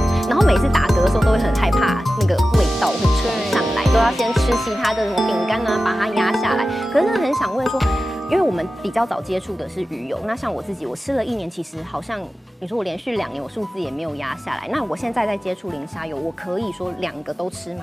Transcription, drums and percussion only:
0, 0, Header, 1, 2, 480
1, 0, Start_track
1, 0, Key_signature, -3, "major"
1, 0, Tempo, 659341
1, 1848, Time_signature, 4, 2, 24, 8
1, 10349, End_track
2, 0, Start_track
2, 0, Title_t, "Drums"
2, 56, Note_on_c, 9, 82, 54
2, 129, Note_off_c, 9, 82, 0
2, 168, Note_on_c, 9, 42, 74
2, 168, Note_on_c, 9, 82, 52
2, 241, Note_off_c, 9, 42, 0
2, 241, Note_off_c, 9, 82, 0
2, 296, Note_on_c, 9, 36, 95
2, 296, Note_on_c, 9, 82, 97
2, 369, Note_off_c, 9, 36, 0
2, 369, Note_off_c, 9, 82, 0
2, 408, Note_on_c, 9, 37, 91
2, 408, Note_on_c, 9, 60, 75
2, 409, Note_on_c, 9, 82, 78
2, 481, Note_off_c, 9, 37, 0
2, 481, Note_off_c, 9, 60, 0
2, 482, Note_off_c, 9, 82, 0
2, 538, Note_on_c, 9, 82, 54
2, 610, Note_off_c, 9, 82, 0
2, 648, Note_on_c, 9, 37, 97
2, 649, Note_on_c, 9, 36, 94
2, 649, Note_on_c, 9, 60, 55
2, 649, Note_on_c, 9, 61, 74
2, 650, Note_on_c, 9, 42, 89
2, 650, Note_on_c, 9, 82, 64
2, 721, Note_off_c, 9, 37, 0
2, 722, Note_off_c, 9, 36, 0
2, 722, Note_off_c, 9, 60, 0
2, 722, Note_off_c, 9, 61, 0
2, 723, Note_off_c, 9, 42, 0
2, 723, Note_off_c, 9, 82, 0
2, 776, Note_on_c, 9, 37, 92
2, 776, Note_on_c, 9, 60, 71
2, 777, Note_on_c, 9, 82, 77
2, 849, Note_off_c, 9, 37, 0
2, 849, Note_off_c, 9, 60, 0
2, 850, Note_off_c, 9, 82, 0
2, 887, Note_on_c, 9, 36, 104
2, 889, Note_on_c, 9, 60, 68
2, 889, Note_on_c, 9, 82, 73
2, 960, Note_off_c, 9, 36, 0
2, 962, Note_off_c, 9, 60, 0
2, 962, Note_off_c, 9, 82, 0
2, 1014, Note_on_c, 9, 82, 55
2, 1087, Note_off_c, 9, 82, 0
2, 1130, Note_on_c, 9, 42, 81
2, 1130, Note_on_c, 9, 82, 58
2, 1203, Note_off_c, 9, 42, 0
2, 1203, Note_off_c, 9, 82, 0
2, 1255, Note_on_c, 9, 82, 61
2, 1328, Note_off_c, 9, 82, 0
2, 1368, Note_on_c, 9, 48, 65
2, 1368, Note_on_c, 9, 82, 67
2, 1441, Note_off_c, 9, 48, 0
2, 1441, Note_off_c, 9, 82, 0
2, 1495, Note_on_c, 9, 47, 65
2, 1498, Note_on_c, 9, 82, 55
2, 1568, Note_off_c, 9, 47, 0
2, 1570, Note_off_c, 9, 82, 0
2, 1608, Note_on_c, 9, 42, 89
2, 1608, Note_on_c, 9, 45, 102
2, 1608, Note_on_c, 9, 82, 63
2, 1609, Note_on_c, 9, 61, 78
2, 1681, Note_off_c, 9, 42, 0
2, 1681, Note_off_c, 9, 45, 0
2, 1681, Note_off_c, 9, 82, 0
2, 1682, Note_off_c, 9, 61, 0
2, 1733, Note_on_c, 9, 82, 83
2, 1735, Note_on_c, 9, 43, 97
2, 1735, Note_on_c, 9, 60, 84
2, 1806, Note_off_c, 9, 82, 0
2, 1808, Note_off_c, 9, 43, 0
2, 1808, Note_off_c, 9, 60, 0
2, 1848, Note_on_c, 9, 49, 85
2, 1849, Note_on_c, 9, 36, 114
2, 1921, Note_off_c, 9, 36, 0
2, 1921, Note_off_c, 9, 49, 0
2, 2087, Note_on_c, 9, 42, 73
2, 2160, Note_off_c, 9, 42, 0
2, 2216, Note_on_c, 9, 36, 93
2, 2289, Note_off_c, 9, 36, 0
2, 2568, Note_on_c, 9, 37, 94
2, 2570, Note_on_c, 9, 42, 88
2, 2640, Note_off_c, 9, 37, 0
2, 2642, Note_off_c, 9, 42, 0
2, 2808, Note_on_c, 9, 36, 94
2, 2880, Note_off_c, 9, 36, 0
2, 3050, Note_on_c, 9, 42, 75
2, 3122, Note_off_c, 9, 42, 0
2, 3175, Note_on_c, 9, 37, 88
2, 3176, Note_on_c, 9, 36, 82
2, 3248, Note_off_c, 9, 37, 0
2, 3249, Note_off_c, 9, 36, 0
2, 3289, Note_on_c, 9, 37, 83
2, 3361, Note_off_c, 9, 37, 0
2, 3529, Note_on_c, 9, 42, 85
2, 3601, Note_off_c, 9, 42, 0
2, 4617, Note_on_c, 9, 37, 87
2, 4690, Note_off_c, 9, 37, 0
2, 5209, Note_on_c, 9, 37, 84
2, 5282, Note_off_c, 9, 37, 0
2, 5576, Note_on_c, 9, 37, 86
2, 5649, Note_off_c, 9, 37, 0
2, 5689, Note_on_c, 9, 36, 93
2, 5689, Note_on_c, 9, 39, 79
2, 5689, Note_on_c, 9, 43, 92
2, 5762, Note_off_c, 9, 36, 0
2, 5762, Note_off_c, 9, 39, 0
2, 5762, Note_off_c, 9, 43, 0
2, 10349, End_track
0, 0, End_of_file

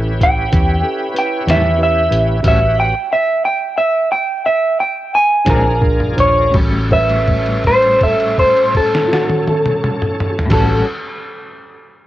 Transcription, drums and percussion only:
0, 0, Header, 1, 2, 480
1, 0, Start_track
1, 0, Tempo, 641026
1, 1824, Time_signature, 12, 3, 24, 8
1, 2312, Tempo, 672646
1, 3752, Tempo, 714286
1, 4712, Tempo, 734394
1, 8326, End_track
2, 0, Start_track
2, 0, Title_t, "Drums"
2, 157, Note_on_c, 9, 36, 74
2, 160, Note_on_c, 9, 42, 60
2, 232, Note_off_c, 9, 36, 0
2, 234, Note_off_c, 9, 42, 0
2, 393, Note_on_c, 9, 42, 74
2, 395, Note_on_c, 9, 36, 94
2, 468, Note_off_c, 9, 42, 0
2, 470, Note_off_c, 9, 36, 0
2, 870, Note_on_c, 9, 42, 48
2, 945, Note_off_c, 9, 42, 0
2, 1111, Note_on_c, 9, 42, 63
2, 1121, Note_on_c, 9, 38, 90
2, 1186, Note_off_c, 9, 42, 0
2, 1196, Note_off_c, 9, 38, 0
2, 1590, Note_on_c, 9, 42, 50
2, 1665, Note_off_c, 9, 42, 0
2, 1828, Note_on_c, 9, 36, 93
2, 1828, Note_on_c, 9, 42, 63
2, 1828, Note_on_c, 9, 49, 64
2, 1903, Note_off_c, 9, 36, 0
2, 1903, Note_off_c, 9, 42, 0
2, 1903, Note_off_c, 9, 49, 0
2, 3991, Note_on_c, 9, 42, 69
2, 3992, Note_on_c, 9, 36, 77
2, 4000, Note_on_c, 9, 38, 72
2, 4058, Note_off_c, 9, 42, 0
2, 4060, Note_off_c, 9, 36, 0
2, 4067, Note_off_c, 9, 38, 0
2, 4232, Note_on_c, 9, 36, 62
2, 4299, Note_off_c, 9, 36, 0
2, 4355, Note_on_c, 9, 45, 61
2, 4422, Note_off_c, 9, 45, 0
2, 4475, Note_on_c, 9, 42, 48
2, 4475, Note_on_c, 9, 43, 67
2, 4542, Note_off_c, 9, 42, 0
2, 4542, Note_off_c, 9, 43, 0
2, 4716, Note_on_c, 9, 49, 68
2, 4718, Note_on_c, 9, 36, 79
2, 4781, Note_off_c, 9, 49, 0
2, 4784, Note_off_c, 9, 36, 0
2, 4958, Note_on_c, 9, 36, 54
2, 4958, Note_on_c, 9, 49, 40
2, 5023, Note_off_c, 9, 36, 0
2, 5024, Note_off_c, 9, 49, 0
2, 5078, Note_on_c, 9, 57, 41
2, 5143, Note_off_c, 9, 57, 0
2, 5196, Note_on_c, 9, 49, 38
2, 5197, Note_on_c, 9, 36, 56
2, 5261, Note_off_c, 9, 49, 0
2, 5262, Note_off_c, 9, 36, 0
2, 5316, Note_on_c, 9, 57, 38
2, 5381, Note_off_c, 9, 57, 0
2, 5434, Note_on_c, 9, 49, 39
2, 5436, Note_on_c, 9, 36, 50
2, 5500, Note_off_c, 9, 49, 0
2, 5502, Note_off_c, 9, 36, 0
2, 5553, Note_on_c, 9, 57, 38
2, 5618, Note_off_c, 9, 57, 0
2, 5675, Note_on_c, 9, 49, 40
2, 5677, Note_on_c, 9, 36, 58
2, 5740, Note_off_c, 9, 49, 0
2, 5742, Note_off_c, 9, 36, 0
2, 5800, Note_on_c, 9, 57, 41
2, 5865, Note_off_c, 9, 57, 0
2, 5919, Note_on_c, 9, 36, 53
2, 5921, Note_on_c, 9, 49, 45
2, 5984, Note_off_c, 9, 36, 0
2, 5987, Note_off_c, 9, 49, 0
2, 6040, Note_on_c, 9, 57, 39
2, 6106, Note_off_c, 9, 57, 0
2, 6158, Note_on_c, 9, 36, 50
2, 6158, Note_on_c, 9, 49, 46
2, 6223, Note_off_c, 9, 36, 0
2, 6223, Note_off_c, 9, 49, 0
2, 6289, Note_on_c, 9, 38, 70
2, 6355, Note_off_c, 9, 38, 0
2, 6408, Note_on_c, 9, 38, 82
2, 6473, Note_off_c, 9, 38, 0
2, 6516, Note_on_c, 9, 48, 78
2, 6581, Note_off_c, 9, 48, 0
2, 6633, Note_on_c, 9, 48, 81
2, 6699, Note_off_c, 9, 48, 0
2, 6752, Note_on_c, 9, 47, 77
2, 6817, Note_off_c, 9, 47, 0
2, 6871, Note_on_c, 9, 47, 81
2, 6937, Note_off_c, 9, 47, 0
2, 6990, Note_on_c, 9, 45, 90
2, 7055, Note_off_c, 9, 45, 0
2, 7110, Note_on_c, 9, 45, 81
2, 7175, Note_off_c, 9, 45, 0
2, 7232, Note_on_c, 9, 43, 88
2, 7297, Note_off_c, 9, 43, 0
2, 7305, Note_on_c, 9, 49, 89
2, 7308, Note_on_c, 9, 36, 92
2, 7313, Note_on_c, 9, 38, 86
2, 7370, Note_off_c, 9, 49, 0
2, 7373, Note_off_c, 9, 36, 0
2, 7379, Note_off_c, 9, 38, 0
2, 8326, End_track
0, 0, End_of_file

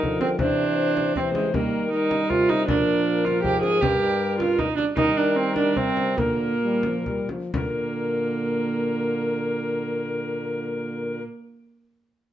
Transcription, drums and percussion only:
0, 0, Header, 1, 2, 480
1, 0, Start_track
1, 0, Tempo, 379987
1, 509, Time_signature, 3, 2, 24, 8
1, 5789, Tempo, 399467
1, 7709, Tempo, 454890
1, 9149, Tempo, 487013
1, 13860, End_track
2, 0, Start_track
2, 0, Title_t, "Frame drum"
2, 41, Note_on_c, 9, 64, 47
2, 168, Note_off_c, 9, 64, 0
2, 264, Note_on_c, 9, 64, 51
2, 390, Note_off_c, 9, 64, 0
2, 490, Note_on_c, 9, 64, 70
2, 617, Note_off_c, 9, 64, 0
2, 1225, Note_on_c, 9, 64, 50
2, 1351, Note_off_c, 9, 64, 0
2, 1461, Note_on_c, 9, 64, 48
2, 1587, Note_off_c, 9, 64, 0
2, 1705, Note_on_c, 9, 64, 52
2, 1831, Note_off_c, 9, 64, 0
2, 1945, Note_on_c, 9, 64, 69
2, 2072, Note_off_c, 9, 64, 0
2, 2667, Note_on_c, 9, 64, 52
2, 2793, Note_off_c, 9, 64, 0
2, 2909, Note_on_c, 9, 64, 46
2, 3035, Note_off_c, 9, 64, 0
2, 3152, Note_on_c, 9, 64, 48
2, 3278, Note_off_c, 9, 64, 0
2, 3391, Note_on_c, 9, 64, 68
2, 3517, Note_off_c, 9, 64, 0
2, 4125, Note_on_c, 9, 64, 46
2, 4251, Note_off_c, 9, 64, 0
2, 4350, Note_on_c, 9, 64, 47
2, 4476, Note_off_c, 9, 64, 0
2, 4590, Note_on_c, 9, 64, 45
2, 4717, Note_off_c, 9, 64, 0
2, 4830, Note_on_c, 9, 64, 72
2, 4957, Note_off_c, 9, 64, 0
2, 5559, Note_on_c, 9, 64, 54
2, 5686, Note_off_c, 9, 64, 0
2, 5794, Note_on_c, 9, 64, 52
2, 5914, Note_off_c, 9, 64, 0
2, 6031, Note_on_c, 9, 64, 49
2, 6151, Note_off_c, 9, 64, 0
2, 6251, Note_on_c, 9, 64, 73
2, 6372, Note_off_c, 9, 64, 0
2, 6962, Note_on_c, 9, 64, 51
2, 7082, Note_off_c, 9, 64, 0
2, 7208, Note_on_c, 9, 64, 44
2, 7328, Note_off_c, 9, 64, 0
2, 7456, Note_on_c, 9, 64, 46
2, 7577, Note_off_c, 9, 64, 0
2, 7705, Note_on_c, 9, 64, 69
2, 7811, Note_off_c, 9, 64, 0
2, 8397, Note_on_c, 9, 64, 50
2, 8503, Note_off_c, 9, 64, 0
2, 8639, Note_on_c, 9, 64, 44
2, 8744, Note_off_c, 9, 64, 0
2, 8880, Note_on_c, 9, 64, 45
2, 8986, Note_off_c, 9, 64, 0
2, 9141, Note_on_c, 9, 64, 72
2, 9240, Note_off_c, 9, 64, 0
2, 13860, End_track
0, 0, End_of_file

